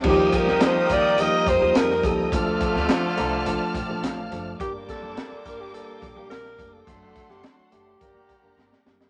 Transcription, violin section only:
\new Staff \with { instrumentName = "Violin section" } { \time 4/4 \key g \minor \tempo 4 = 106 <bes' g'' ees'''>1 | <d'' a'' f'''>1 | <bes g'' d'''>1 | <a' fis'' c'''>2 <g' d'' bes''>2 | }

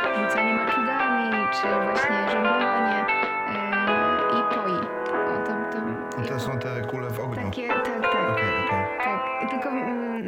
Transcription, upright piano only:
<<
  \new Staff \with { instrumentName = "Upright piano" } { \time 4/4 \key a \minor \tempo 4 = 94 <g e' c''>4. r4 <g e' b' c''>4 <g d' b'>8~ | <g d' b'>4 r4 <gis e' b'>8 <gis e' b'>4 r8 | r1 | <a c' b'>16 r16 <a c' b'>16 <a c' e'>4. r4. r16 | }
  \new Staff \with { instrumentName = "Upright piano" } { \clef bass \time 4/4 \key a \minor c4. r2 <g, d>8~ | <g, d>4 r4 b,4. r8 | <e gis b>1 | <a, c>4. r2 r8 | }
>>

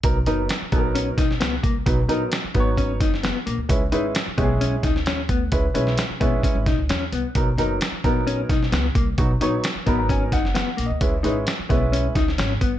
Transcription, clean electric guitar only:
\new Staff \with { instrumentName = "Clean electric guitar" } { \time 4/4 \key b \major \tempo 4 = 131 r8 dis'8 r8 b8 cis'8 dis'8 b8 ais8 | r8 dis'8 r8 b8 cis'8 dis'8 b8 ais8 | r8 dis'8 r8 b8 cis'8 dis'8 cis'8 b8 | r8 cis'8 r8 b8 cis'8 dis'8 cis'8 b8 |
r8 dis'8 r8 b8 cis'8 dis'8 b8 ais8 | r8 dis'8 r8 b8 cis'8 dis'8 b8 ais8 | r8 dis'8 r8 b8 cis'8 dis'8 cis'8 b8 | }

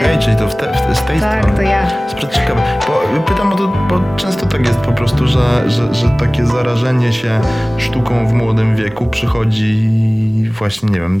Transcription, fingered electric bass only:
\new Staff \with { instrumentName = "Fingered electric bass" } { \clef bass \time 4/4 \key a \minor \tempo 4 = 65 a,,8 r16 c,8. c,8 r8 b,,8 r4 | g,,8 r16 g,,8. d,8 r8 d,8 r4 | a,,1 | }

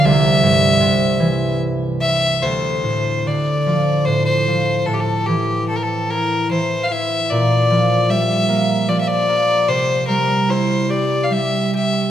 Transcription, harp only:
\new Staff \with { instrumentName = "Harp" } { \clef bass \time 3/4 \key d \minor \tempo 4 = 74 c,8 g,8 c8 e4. | d,8 a,8 d8 f8 a,8 f8 | a,8 e8 c'8 e'8 e8 e'8 | bes,8 f8 g8 bes8 f8 bes8 |
c8 g8 e'8 g'8 g8 g'8 | }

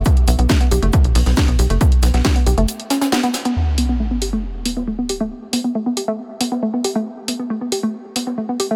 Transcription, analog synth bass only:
\new Staff \with { instrumentName = "Analog synth bass" } { \clef bass \time 4/4 \key a \mixolydian \tempo 4 = 137 r8 b,,16 b,,16 r8 b,,16 fis,,16 r16 b,,16 b,,16 b,,16 r16 b,,16 b,,16 fis,,16 | r8 b,,16 b,,16 r8 b,,16 fis,,16 r2 | r1 | r1 |
r1 | }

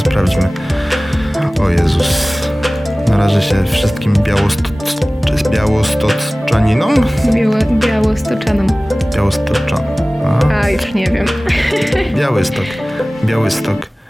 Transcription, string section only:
\new Staff \with { instrumentName = "String section" } { \time 4/4 \key d \minor \tempo 4 = 139 << { <f c' a'>1 | <g bes bes'>1~ | <g bes bes'>1 | <f c' a'>1~ |
<f c' a'>1 | <g bes bes'>1~ | <g bes bes'>1 | <f c' a'>1 | } \\ { d'1 | d'1~ | d'1~ | d'1~ |
d'1~ | d'1~ | d'1 | d'1 | } >> }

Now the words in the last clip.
sprawdźmy. O Jezus. Narażę się wszystkim białosto- białostocczaninom? Biało, białostoczaną. Białostoczan. A, A, już nie wiem. Białystok. Białystok.